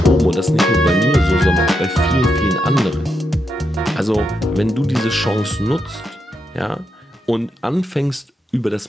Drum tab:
HH |xxxxxxoxxxxxxxxx|xxxxxxoxxxxxxxxx|xxxxxxoxxxxxxxxx|xxxxxxxxxxxxxxox|
CP |----x-------x---|----x-------x---|----x-------x---|----x-----------|
SD |----o-------o---|----o-------o---|----o-------o---|----o-------o---|
T2 |----------------|----------------|----------------|--------------o-|
FT |----------------|----------------|----------------|---------------o|
BD |o-------o-o---o-|o-------o-----o-|o-------o-o---o-|o-------o-------|